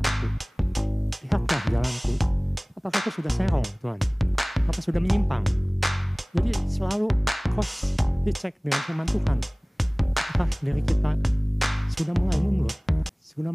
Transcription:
0.00 0.36 G#1 loud
0.04 clap loud
0.04 closed hi-hat medium
0.40 muted fingered electric bass stroke soft
0.40 closed hi-hat medium
0.59 0.75 F#1 medium
0.59 kick medium
0.75 1.09 G#1 loud
0.75 closed hi-hat medium
1.12 closed hi-hat medium
1.32 1.47 A#1 medium
1.32 kick loud
1.49 muted fingered electric bass stroke soft
1.49 clap loud
1.49 closed hi-hat medium
1.67 1.83 C2 medium
1.67 kick loud
1.84 open hi-hat medium
2.04 2.19 G1 medium
2.21 2.54 F#1 loud
2.21 kick loud
2.21 closed hi-hat medium
2.57 closed hi-hat medium
2.94 clap loud
2.94 closed hi-hat medium
3.29 3.62 A#1 medium
3.29 closed hi-hat medium
3.48 kick medium
3.64 closed hi-hat medium
4.01 muted fingered electric bass stroke soft
4.01 kick loud
4.01 closed hi-hat medium
4.21 4.36 F#1 medium
4.21 kick loud
4.38 clap loud
4.38 closed hi-hat medium
4.56 4.72 G#1 medium
4.56 kick loud
4.73 closed hi-hat medium
4.94 5.09 G1 medium
5.10 6.14 F#1 loud
5.10 kick loud
5.10 closed hi-hat medium
5.46 kick medium
5.46 closed hi-hat medium
5.83 clap loud
5.83 closed hi-hat medium
6.19 muted fingered electric bass stroke soft
6.19 closed hi-hat medium
6.38 6.53 F1 loud
6.38 kick medium
6.53 6.87 F#1 loud
6.53 closed hi-hat medium
6.91 closed hi-hat medium
7.10 7.25 G#1 medium
7.10 kick loud
7.27 muted fingered electric bass stroke soft
7.27 clap loud
7.27 closed hi-hat medium
7.46 7.61 A#1 medium
7.46 kick loud
7.62 open hi-hat medium
7.83 7.98 F#1 medium
7.99 8.32 F1 loud
7.99 kick loud
7.99 closed hi-hat medium
8.35 closed hi-hat medium
8.72 clap loud
8.72 closed hi-hat medium
9.08 9.41 G#1 medium
9.08 closed hi-hat medium
9.27 kick medium
9.43 closed hi-hat medium
9.80 muted fingered electric bass stroke medium
9.80 kick medium
9.80 closed hi-hat medium
9.99 10.15 F1 medium
9.99 kick loud
10.17 clap loud
10.17 closed hi-hat medium
10.35 10.50 F#1 medium
10.35 kick medium
10.52 closed hi-hat medium
10.72 10.87 A1 medium
10.88 11.93 G#1 loud
10.88 kick loud
10.88 closed hi-hat medium
11.25 kick loud
11.25 closed hi-hat medium
11.61 clap loud
11.61 closed hi-hat medium
11.97 muted fingered electric bass stroke soft
11.97 closed hi-hat medium
12.16 12.31 F#1 medium
12.16 kick medium
12.32 12.66 C#2 loud
12.32 closed hi-hat medium
12.69 closed hi-hat medium
12.89 13.04 D#2 medium
12.89 kick medium
13.05 muted fingered electric bass stroke soft
13.05 closed hi-hat medium

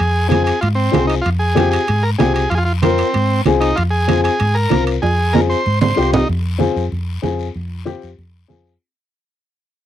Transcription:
0.00 0.50 F2 medium
0.00 0.27 G#4 medium
0.00 high conga soft
0.00 high timbale medium
0.00 long guiro medium
0.28 0.52 C4 medium
0.28 0.52 F4 medium
0.28 0.43 G#4 medium
0.28 0.52 G#4 medium
0.28 high conga medium
0.28 high timbale medium
0.28 short guiro medium
0.44 0.60 G#4 medium
0.44 high timbale medium
0.44 short guiro medium
0.61 0.88 G#2 medium
0.61 0.69 F4 medium
0.61 high conga soft
0.61 high timbale medium
0.61 long guiro medium
0.75 1.06 C4 medium
0.92 1.20 C2 medium
0.92 1.15 C4 medium
0.92 1.15 F4 medium
0.92 1.15 G#4 medium
0.92 high conga medium
0.92 high timbale medium
0.92 low timbale medium
0.92 short guiro medium
1.07 1.15 D#4 medium
1.07 high timbale medium
1.07 short guiro medium
1.22 1.30 F4 medium
1.22 long guiro medium
1.26 1.76 F2 medium
1.26 high conga soft
1.26 high timbale medium
1.39 1.69 G#4 medium
1.55 1.78 C4 medium
1.55 1.78 F4 medium
1.55 1.79 G4 medium
1.55 high conga medium
1.55 high timbale medium
1.55 short guiro medium
1.71 2.04 G#4 medium
1.71 high timbale medium
1.71 short guiro medium
1.87 2.14 G#2 medium
1.87 high conga soft
1.87 high timbale medium
1.87 long guiro medium
2.03 2.10 A#4 medium
2.18 2.45 C2 medium
2.18 2.41 C4 medium
2.18 2.42 F4 medium
2.18 2.42 G4 medium
2.18 2.33 G#4 medium
2.18 high conga medium
2.18 high timbale medium
2.18 low timbale medium
2.18 short guiro medium
2.34 2.50 G#4 medium
2.34 high timbale medium
2.34 short guiro medium
2.50 3.02 F2 medium
2.50 2.54 F4 medium
2.50 high conga soft
2.50 high timbale medium
2.50 long guiro medium
2.55 2.64 F4 medium
2.55 2.59 G#4 medium
2.65 2.73 F4 medium
2.82 3.41 C4 medium
2.82 3.05 C4 medium
2.82 3.05 F4 medium
2.82 3.05 A#4 medium
2.82 high conga medium
2.82 high timbale medium
2.82 short guiro medium
2.98 high timbale medium
2.98 short guiro medium
3.14 3.40 G#2 medium
3.14 high conga soft
3.14 high timbale medium
3.14 long guiro medium
3.46 3.72 C2 medium
3.46 3.68 C4 medium
3.46 3.68 F4 medium
3.46 3.68 G#4 medium
3.46 high conga medium
3.46 high timbale medium
3.46 short guiro medium
3.60 3.77 D#4 medium
3.60 high timbale medium
3.60 short guiro medium
3.76 4.28 F2 medium
3.76 3.83 F4 loud
3.76 high conga soft
3.76 high timbale medium
3.76 long guiro medium
3.91 4.21 G#4 loud
4.08 4.30 C4 medium
4.08 4.30 F4 medium
4.08 4.31 G#4 medium
4.08 high conga medium
4.08 high timbale medium
4.08 short guiro medium
4.24 4.57 G#4 medium
4.24 high timbale medium
4.24 short guiro medium
4.40 4.66 G#2 medium
4.40 high conga soft
4.40 high timbale medium
4.40 long guiro medium
4.55 4.85 A#4 medium
4.70 4.97 C2 medium
4.70 4.93 C4 medium
4.70 4.93 F4 medium
4.70 4.93 A#4 medium
4.70 high conga medium
4.70 high timbale medium
4.70 short guiro medium
4.87 high timbale medium
4.87 short guiro medium
5.02 5.54 F2 medium
5.02 5.35 G#4 medium
5.02 high conga soft
5.02 high timbale medium
5.02 long guiro medium
5.33 5.56 C4 medium
5.33 5.56 F4 medium
5.33 5.56 G#4 medium
5.33 5.41 A#4 medium
5.33 high conga medium
5.33 high timbale medium
5.33 short guiro medium
5.50 5.79 C5 loud
5.50 short guiro medium
5.66 5.92 G#2 medium
5.66 high conga soft
5.66 long guiro medium
5.81 6.11 C5 medium
5.81 high conga medium
5.81 low timbale medium
5.96 6.23 C2 medium
5.96 6.19 C4 medium
5.96 6.19 F4 medium
5.96 6.19 G4 medium
5.96 low timbale medium
5.96 short guiro medium
6.13 6.28 D#4 medium
6.13 low conga medium
6.13 low timbale loud
6.13 short guiro medium
6.29 6.67 F2 medium
6.29 high conga soft
6.29 long guiro medium
6.58 6.82 C4 medium
6.58 6.82 F4 medium
6.58 6.82 G#4 medium
6.58 high conga medium
6.58 short guiro medium
6.76 6.89 F2 medium
6.76 short guiro medium
6.92 7.17 F2 medium
6.92 high conga soft
6.92 long guiro medium
7.22 7.49 F2 medium
7.22 7.45 C4 medium
7.22 7.45 F4 medium
7.22 7.45 G#4 medium
7.22 high conga medium
7.22 short guiro medium
7.39 short guiro medium
7.55 7.93 F2 medium
7.55 high conga soft
7.55 long guiro medium
7.85 8.08 C4 medium
7.85 8.08 F4 medium
7.85 8.09 G4 medium
7.85 high conga medium
7.85 short guiro medium
8.02 8.16 F2 medium
8.02 short guiro medium
8.18 8.44 F2 medium
8.18 high conga soft
8.18 long guiro medium
8.48 8.76 F2 medium
8.48 8.71 C4 medium
8.48 8.72 F4 medium
8.48 8.71 G#4 medium
8.48 high conga medium
8.48 short guiro medium
8.66 short guiro medium

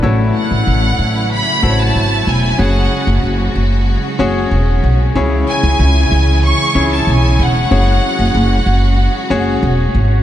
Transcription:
0.02 0.30 A1 medium
0.02 0.95 A2 medium
0.02 10.22 C#3 medium
0.02 5.11 F#3 medium
0.02 2.57 A3 medium
0.02 0.96 E4 medium
0.02 2.57 E4 medium
0.02 0.96 F#4 medium
0.02 0.96 A4 medium
0.02 0.96 C#5 medium
0.36 1.28 F#5 medium
0.51 0.64 A1 medium
0.67 0.94 A1 medium
0.99 1.39 A1 medium
1.33 1.80 B5 medium
1.62 1.90 A1 medium
1.62 2.33 E4 medium
1.62 2.33 F#4 medium
1.62 2.33 A4 medium
1.62 1.70 C5 medium
1.70 2.36 C#5 medium
1.80 2.28 A5 medium
1.95 2.22 G#1 medium
2.27 2.54 E1 medium
2.27 2.60 G#5 medium
2.58 2.86 F#1 medium
2.58 10.22 G#3 medium
2.58 3.52 C#4 medium
2.58 3.52 F#4 medium
2.58 5.13 F#4 medium
2.58 3.52 G#4 medium
2.58 3.52 C#5 medium
2.58 3.24 F#5 medium
3.07 3.21 F#1 medium
3.23 3.50 F#1 medium
3.55 3.95 F#1 medium
4.19 4.46 F#1 medium
4.19 4.89 C#4 medium
4.19 4.89 F#4 medium
4.19 4.89 G#4 medium
4.19 4.89 C#5 medium
4.51 4.78 E1 medium
4.84 5.10 B1 medium
5.15 5.42 C#2 medium
5.15 6.08 C#3 medium
5.15 7.69 E3 medium
5.15 6.08 C#4 medium
5.15 7.69 E4 medium
5.15 6.08 E4 medium
5.15 6.08 G#4 medium
5.15 6.09 C#5 medium
5.49 6.40 G#5 medium
5.63 5.77 C#2 medium
5.79 6.06 C#2 medium
6.12 6.51 C#2 medium
6.45 6.89 C#6 loud
6.75 7.01 C#2 medium
6.75 7.44 C#4 medium
6.75 7.45 E4 medium
6.75 7.45 G#4 medium
6.75 7.45 C#5 medium
6.94 7.08 A5 medium
7.07 7.33 B1 medium
7.07 7.40 G#5 medium
7.39 7.65 E1 medium
7.39 9.64 F#5 medium
7.71 7.97 F#1 medium
7.71 10.22 F#3 medium
7.71 8.64 C#4 medium
7.71 8.64 F#4 medium
7.71 10.22 F#4 medium
7.71 8.64 G#4 medium
7.71 8.64 C#5 medium
8.19 8.32 F#1 medium
8.35 8.61 F#1 medium
8.66 9.06 F#1 medium
9.30 9.57 F#1 medium
9.30 10.00 C#4 medium
9.30 10.00 F#4 medium
9.30 10.00 G#4 medium
9.30 10.00 C#5 medium
9.63 9.89 E1 medium
9.95 10.21 G#1 medium

